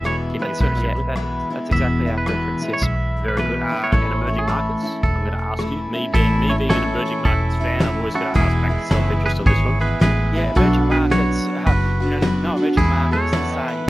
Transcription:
Already playing: fingered electric bass E1, pedal steel guitar G#4 B4 E5
0.04 steel-string acoustic guitar E2 B2 E3 G#3 B3 E4, clean electric guitar C#5, cross-stick, closed hi-hat
0.39 steel-string acoustic guitar E3 G#3 B3 E4, clean electric guitar B4
0.59 fingered electric bass B1, steel-string acoustic guitar E3 G#3 B3 E4, clean electric guitar B4, kick, closed hi-hat
0.96 closed hi-hat
1.15 steel-string acoustic guitar E2 B2 E3 G#3 B3 E4, cross-stick, closed hi-hat
1.50 steel-string acoustic guitar E3 G#3 B3 E4
1.71 fingered electric bass E1, steel-string acoustic guitar E2 B2 E3 G#3 B3 E4, clean electric guitar E5, kick, closed hi-hat
2.06 steel-string acoustic guitar E3 G#3 B3 E4, closed hi-hat
2.18 clean electric guitar B4
2.26 steel-string acoustic guitar E2 B2 E3 G#3 B3 E4, clean electric guitar B4, cross-stick, closed hi-hat
2.62 steel-string acoustic guitar E3 G#3 B3 E4
2.73 clean electric guitar C#5
2.82 fingered electric bass B1, steel-string acoustic guitar E3 G#3 B3 E4, clean electric guitar E5, kick, closed hi-hat
3.17 closed hi-hat
3.28 clean electric guitar B4
3.37 steel-string acoustic guitar E2 B2 E3 G#3 B3 E4, clean electric guitar B4, cross-stick, closed hi-hat
3.72 steel-string acoustic guitar E3 G#3 B3 E4
3.84 clean electric guitar C#5
3.92 fingered electric bass A1, steel-string acoustic guitar A2 E3 A3 C#4 E4, pedal steel guitar A4 B4 E5, clean electric guitar C#5, kick, closed hi-hat
4.18 pedal steel guitar C#5
4.27 steel-string acoustic guitar A3 C#4 E4, closed hi-hat
4.39 clean electric guitar A4
4.48 steel-string acoustic guitar A2 E3 A3 C#4 E4, cross-stick, closed hi-hat
4.83 steel-string acoustic guitar A3 C#4 E4
5.03 fingered electric bass E1, steel-string acoustic guitar E3 A3 C#4 E4, clean electric guitar A4, kick, closed hi-hat
5.38 closed hi-hat
5.59 steel-string acoustic guitar A2 E3 A3 C#4 E4, cross-stick, closed hi-hat
5.93 steel-string acoustic guitar A3 C#4 E4
6.14 fingered electric bass A1, steel-string acoustic guitar A2 E3 A3 C#4 E4, clean electric guitar E4 A4, kick, crash
6.50 steel-string acoustic guitar A3 C#4 E4, clean electric guitar A4 C#5, ride
6.69 steel-string acoustic guitar E3 A3 C#4 E4, pedal steel guitar A4 C#5 E5, clean electric guitar A4 C#5, snare, ride
7.05 ride
7.25 fingered electric bass E1, clean electric guitar E4 A4, kick, ride
7.59 steel-string acoustic guitar A3 C#4 E4, ride
7.79 steel-string acoustic guitar E3 A3 C#4 E4, snare, ride
8.14 steel-string acoustic guitar A3 C#4 E4, clean electric guitar F#4 A4, ride
8.34 fingered electric bass E1, steel-string acoustic guitar E2 B2 E3 G#3 B3 E4, clean electric guitar E4 G#4, kick, ride
8.69 steel-string acoustic guitar E3 G#3 B3 E4, ride
8.90 fingered electric bass F#1, steel-string acoustic guitar E3 G#3 B3 E4, pedal steel guitar A4 C#5 E5, snare, ride
9.11 pedal steel guitar G#4
9.17 pedal steel guitar B4
9.26 clean electric guitar G#4 B4, ride
9.46 fingered electric bass G#1, clean electric guitar G#4 C#5, kick, ride
9.80 steel-string acoustic guitar E3 G#3 B3 E4, clean electric guitar G#4 B4, ride
10.00 fingered electric bass A1, steel-string acoustic guitar E3 G#3 B3 E4, clean electric guitar G#4 B4, snare, ride
10.35 steel-string acoustic guitar E3 G#3 B3 E4, ride
10.55 fingered electric bass B1, steel-string acoustic guitar B2 F#3 B3 D4 F#4, pedal steel guitar D4 B4 E5, clean electric guitar F#4 A4, kick, ride
10.84 pedal steel guitar F#5
10.90 steel-string acoustic guitar B3 D4 F#4, clean electric guitar G#4 B4, ride
11.10 steel-string acoustic guitar F#3 B3 D4 F#4, clean electric guitar F#4 C#5, snare, ride
11.46 ride
11.66 fingered electric bass F#1, clean electric guitar F#4 B4, kick, ride
12.00 steel-string acoustic guitar B3 D4 F#4, ride
12.21 steel-string acoustic guitar F#3 B3 D4 F#4, snare, ride
12.57 steel-string acoustic guitar B3 D4 F#4, ride
12.77 fingered electric bass E2, steel-string acoustic guitar E2 B2 E3 G#3 B3 G#4, clean electric guitar E4 G#4, kick, ride
13.11 steel-string acoustic guitar E3 G#3 B3 G#4, clean electric guitar A4 C#5, ride
13.32 steel-string acoustic guitar E3 B3, pedal steel guitar B4 D5 F#5, snare, ride
13.59 pedal steel guitar E5 G#5
13.68 clean electric guitar B4, ride

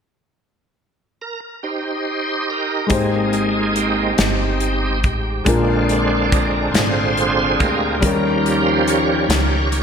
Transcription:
1.22 tonewheel organ A#4
1.63 tonewheel organ D#4 G4 C5
2.50 tonewheel organ A#4
2.87 upright bass G#1, grand piano G#2 G#3 D#4 G4, tonewheel organ G#3 A#3 C4 D#4, kick, closed hi-hat
2.91 tonewheel organ G#4, grand piano C5
3.33 tonewheel organ G#4, closed hi-hat
3.69 tonewheel organ G#4
3.76 tonewheel organ C4 D#4 G4, closed hi-hat
4.18 upright bass G1, snare, closed hi-hat
4.60 closed hi-hat
5.04 upright bass A1, tonewheel organ G4, kick, closed hi-hat
5.44 upright bass A#1, grand piano A#2 G#3 D4 F4, tonewheel organ D3 G#3 C4 D4 F4, kick, closed hi-hat
5.49 grand piano A#4
5.89 closed hi-hat
6.24 tonewheel organ A4
6.31 tonewheel organ A#4, kick, closed hi-hat
6.71 upright bass G#1, tonewheel organ F4 G#4 C5, closed hi-hat
6.75 snare
7.17 closed hi-hat
7.59 upright bass D2, tonewheel organ D3 G#3 A#3 C4 G4 A#4, kick, closed hi-hat
7.99 upright bass D#2, grand piano D#3 G3 C#4, tonewheel organ F3 G3 C#4, kick, closed hi-hat
8.04 grand piano D#4 A#4
8.46 closed hi-hat
8.66 tonewheel organ C5
8.88 tonewheel organ G4 A#4 C#5, closed hi-hat
9.29 upright bass C#2, tonewheel organ F3 G3 C#4, snare, closed hi-hat
9.72 closed hi-hat

